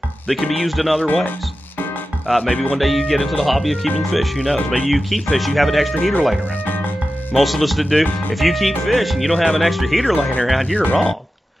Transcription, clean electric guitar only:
\new Staff \with { instrumentName = "Clean electric guitar" } { \time 4/4 \key c \minor \tempo 4 = 172 r4 <ees' g' c''>8 r4. <ees' g' c''>8 r8 | r4 <ees' g' c''>8 r4. <ees' g' c''>8 r8 | r4 <ees' g' c''>8 r4. <ees' g' c''>8 r8 | r4 <ees' g' c''>8 r4. <ees' g' c''>8 r8 |
r4 <ees' g' c''>8 r4. <ees' g' c''>8 r8 | r4 <ees' g' c''>8 r4. <ees' g' c''>8 r8 | r4 <ees' g' c''>8 r4. <ees' g' c''>8 r8 | r4 <ees' g' c''>8 r4. <ees' g' c''>8 r8 | }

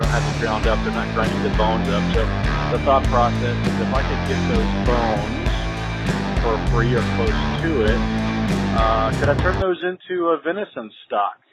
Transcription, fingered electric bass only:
\new Staff \with { instrumentName = "Fingered electric bass" } { \clef bass \time 4/4 \key d \minor \tempo 4 = 100 d,,8 d,,8 a,,4 g,,8 f,,4 g,,8 | d,,8 d,,8 a,,4 g,,8 f,,4 g,,8 | d,,8 d,,8 a,,4 g,,8 f,,8 c,8 g,,8 | d,,8 d,,8 a,,4 g,,8 f,,8 c,8 g,,8 | }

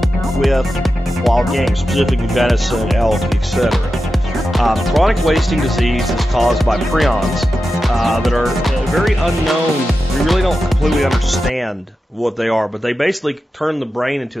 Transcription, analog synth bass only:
\new Staff \with { instrumentName = "Analog synth bass" } { \clef bass \time 4/4 \tempo 4 = 146 r16 f,,16 f,,16 f,,16 r16 f,,16 f,,16 f,,16 r16 f,,16 f,,16 f,16 r16 f,,16 f,16 f,,16 | r16 f,,16 f,,16 f,,16 r16 a,,16 a,,16 a,,16 r16 f,,16 f,,16 f,,16 r16 f,,16 f,,16 f,,16 | r16 f,,16 f,,16 f,,16 r16 f,,16 f,,16 f,,16 r16 f,,16 f,,16 f,16 r16 f,,16 f,16 f,,16 | r16 f,,16 f,,16 f,,16 r16 a,,16 a,,16 a,,16 r16 f,,16 f,,16 f,,16 r16 a,,16 a,,16 a,,16 |
r16 f,,16 f,,16 f,,16 r16 f,,16 f,,16 f,,16 r16 f,,16 f,,16 f,16 r16 f,,16 f,16 f,,16 | r16 f,,16 f,,16 f,,16 r16 a,,16 a,,16 a,,16 r16 f,,16 f,,16 f,,16 r4 | r16 f,,16 f,,16 f,,16 r16 f,,16 f,,16 f,,16 r16 f,,16 f,,16 f,16 r16 f,,16 f,16 f,,16 | }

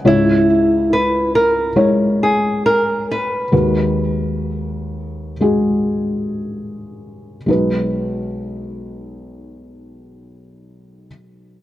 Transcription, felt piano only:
<<
  \new Staff \with { instrumentName = "Felt piano" } { \time 4/4 \key b \major \tempo 4 = 61 <gis e' cis''>2 <gis e' cis''>2 | <gis fis' b'>2 <gis fis' gis'>2 | <gis dis' b'>1 | }
  \new Staff \with { instrumentName = "Felt piano" } { \clef bass \time 4/4 \key b \major <cis, gis,>1 | <dis, dis>1 | b,,1 | }
>>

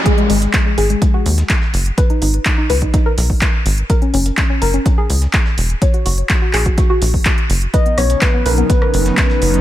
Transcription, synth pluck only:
\new Staff \with { instrumentName = "Synth pluck" } { \time 4/4 \key gis \minor \tempo 4 = 125 gis'16 gis16 gis16 r16 gis16 gis16 gis'16 gis16 gis16 fis'4. r16 | b'16 dis'16 dis'16 r16 dis'16 dis'16 b'16 dis'16 dis'16 ais'4. r16 | ais'16 cis'16 cis'16 r16 cis'16 cis'16 ais'16 cis'16 cis'16 gis'4. r16 | cis''16 fis'16 fis'16 r16 fis'16 fis'16 gis'16 fis'16 fis'16 fis'4. r16 |
b'16 b16 b16 r16 b16 b16 b'16 b16 b16 ais'4. r16 | }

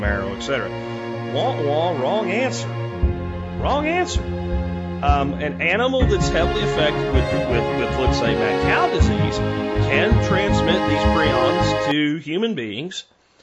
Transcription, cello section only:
\new Staff \with { instrumentName = "Cello section" } { \clef bass \time 4/4 \key des \major \tempo 4 = 80 bes,1 | f,2.~ f,8. r16 | des16 des16 des16 des16 des16 des16 des16 des16 des16 des16 des16 des16 des16 des16 des16 r16 | aes,16 aes,16 aes,16 aes,16 aes,16 aes,16 aes,16 aes,16 aes,16 aes,16 aes,16 aes,16 aes,16 aes,16 aes,16 r16 | }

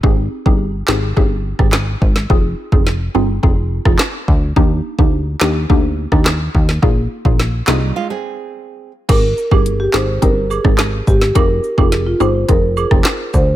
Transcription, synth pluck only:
\new Staff \with { instrumentName = "Synth pluck" } { \time 4/4 \key aes \lydian \tempo 4 = 106 <c' ees' g' aes'>8. <c' ees' g' aes'>16 r8 <c' ees' g' aes'>16 r16 <c' ees' g' aes'>8. <c' ees' g' aes'>16 r4 | <c' ees' f' aes'>8. <c' ees' f' aes'>16 r8 <c' ees' f' aes'>16 r16 <c' ees' f' aes'>8. <c' ees' f' aes'>16 r4 | <bes d' ees' g'>8. <bes d' ees' g'>16 r8 <bes d' ees' g'>16 r16 <bes d' ees' g'>8. <bes d' ees' g'>16 r4 | <bes ees' f' aes'>8. <bes ees' f' aes'>16 r8 <bes ees' f' aes'>16 r2 r16 |
<c' ees' g' aes'>16 r8 <c' ees' g' aes'>8. <c' ees' g' aes'>8 <c' ees' g' aes'>16 r8 <c' ees' g' aes'>16 r4 | <c' ees' f' aes'>16 r8 <c' ees' f' aes'>8. <c' ees' f' aes'>8 <c' ees' f' aes'>16 r8 <c' ees' f' aes'>16 r4 | }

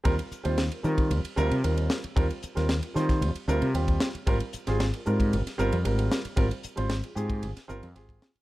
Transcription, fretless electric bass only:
\new Staff \with { instrumentName = "Fretless electric bass" } { \clef bass \time 4/4 \key ees \major \tempo 4 = 114 ees,16 r8 ees,8 r16 ees8 ees,16 r16 d,16 c16 ees,8 r8 | ees,16 r8 ees,8 r16 ees8 ees,16 r16 d,16 c16 ees,8 r8 | aes,,16 r8 aes,,8 r16 aes,8 aes,,16 r16 g,,16 f,16 aes,,8 r8 | aes,,16 r8 aes,,8 r16 aes,8 aes,,16 r16 g,,16 f,16 aes,,8 r8 | }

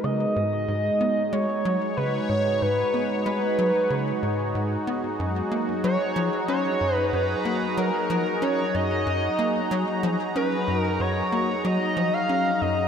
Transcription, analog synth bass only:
\new Staff \with { instrumentName = "Analog synth bass" } { \clef bass \time 4/4 \key fis \mixolydian \tempo 4 = 93 cis8 gis,8 gis,8 b8 gis8 fis8 cis8 gis,8 | gis,8 b8 gis8 fis8 cis8 gis,8 gis,8 b8 | fis,8 ais8 fis8 eis8 cis'8 fis,8 fis,8 ais8 | fis8 eis8 cis'8 fis,8 fis,8 ais8 fis8 eis8 |
cis'8 fis,8 fis,8 ais8 fis8 eis8 cis'8 fis,8 | }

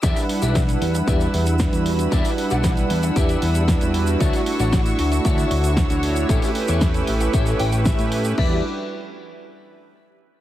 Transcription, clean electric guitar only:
\new Staff \with { instrumentName = "Clean electric guitar" } { \time 4/4 \key e \dorian \tempo 4 = 115 << { r1 | r1 | r1 | r2 r8 g''8 e''4 |
r1 | } \\ { <g' b' d'' e''>8 r16 <g' b' d'' e''>16 r4 <g' b' d'' e''>4 r4 | <g' b' d'' e''>8 r16 <g' b' d'' fis''>16 r4 <g' b' d'' e''>4 r4 | <fis' cis'' d'' e''>8 r16 <fis' cis'' d'' fis''>16 r4 <fis' cis'' d'' e''>4 r4 | <g' a' cis'' e''>8 r16 <g' a' cis'' e''>16 r4 <g' a' cis'' e''>4 r4 |
<g' d'' e''>8 r2. r8 | } >> }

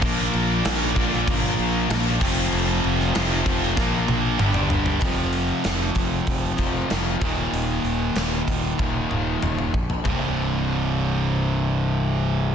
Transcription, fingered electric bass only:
\new Staff \with { instrumentName = "Fingered electric bass" } { \clef bass \time 4/4 \key f \major \tempo 4 = 96 bes,,8 bes,,8 bes,,8 bes,,8 g,,8 bes,,8 bes,,8 f,,8 | f,,8 f,,8 f,,8 f,,8 bes,,8 bes,,8 g,,8 g,,8 | f,,4 f,,8 f,,8 f,,8 f,,8 f,,8 ees,,8 | ees,,8 ees,,8 ees,,8 ees,,8 ees,,8 ees,,8 ees,,8 bes,,8 |
c,,1 | }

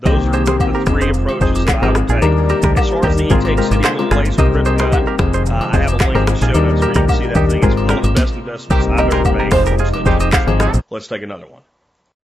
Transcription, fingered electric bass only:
\new Staff \with { instrumentName = "Fingered electric bass" } { \clef bass \time 4/4 \key c \minor \tempo 4 = 111 c,4~ c,16 r16 f,,4 f,,8. aes,,8 bes,,16 | ees,8. d,16 r8 ees,8 aes,,8. aes,,16 r8 g,,8 | c,4~ c,16 r16 f,,4 f,,8. aes,,8 bes,,16 | ees,8. d,16 r8 ees,8 aes,,8. aes,,16 r4 |
c,4~ c,16 r16 f,,4 f,,8. aes,,8 bes,,16 | }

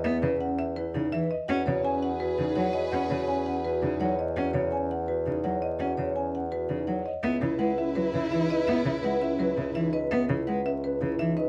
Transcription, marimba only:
\new Staff \with { instrumentName = "Marimba" } { \time 4/4 \key e \major \tempo 4 = 167 e''8 r8 fis''8 e''8 b'8 r8 e''8 dis''8 | fis''8 r8 gis''8 fis''8 b'8 r8 fis''8 dis''8 | fis''8 r8 gis''8 fis''8 b'8 r8 fis''8 dis''8 | fis''8 r8 gis''8 fis''8 b'8 r8 fis''8 dis''8 |
fis''8 r8 gis''8 fis''8 b'8 r8 fis''8 dis''8 | \key cis \minor e''8 r8 fis''8 e''8 b'8 r8 e''8 dis''8 | e''8 r8 fis''8 e''8 b'8 r8 e''8 dis''8 | e''8 r8 fis''8 e''8 b'8 r8 e''8 dis''8 | }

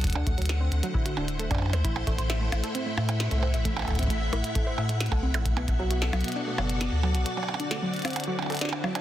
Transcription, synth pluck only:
\new Staff \with { instrumentName = "Synth pluck" } { \time 4/4 \key d \dorian \tempo 4 = 133 r16 d'16 a16 fis16 r16 c'16 r16 fis16 e'16 fis'16 d'16 r16 a16 d'16 r8 | e'16 r16 a16 c''16 e''16 a16 r16 a'16 c'16 a16 r16 e'16 r16 a16 c''16 e''16 | a16 r16 a'16 c'16 a16 r16 e'16 r16 a16 c''16 e''16 a16 r16 a'16 c'16 a16 | r16 b16 r16 fis16 fis'16 a'16 fis16 r16 d'16 a16 fis16 r16 b16 r16 fis16 fis'16 |
fis'16 fis16 r16 d'16 a16 fis16 r16 c'16 r16 fis16 r16 a'16 d'16 r16 fis16 d'16 | }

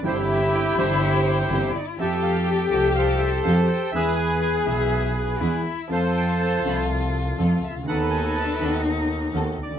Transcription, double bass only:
\new Staff \with { instrumentName = "Double bass" } { \clef bass \time 4/4 \key f \lydian \tempo 4 = 123 g,,4. g,,4. g,,8 r8 | f,4. c,4. f,8 r8 | e,4. b,,4. e,8 r8 | f,4. c,4. f,8 cis,8 |
dis,4. dis,4. dis,8 d,8 | }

